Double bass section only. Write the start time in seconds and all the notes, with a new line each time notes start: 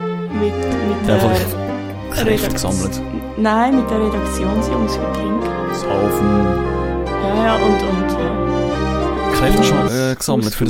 0.29 F2
1.12 F#2
1.54 G2
1.97 C2
3.72 C2
5.40 C2
7.06 B1
8.73 C2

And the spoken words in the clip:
Mit, mit der... Kräfte gesammelt. Nein, mit der Redaktionsjungs trinken. Saufen. Ja, ja, und, und ja. Halt Kräfte schon, äh, gesammelt für den.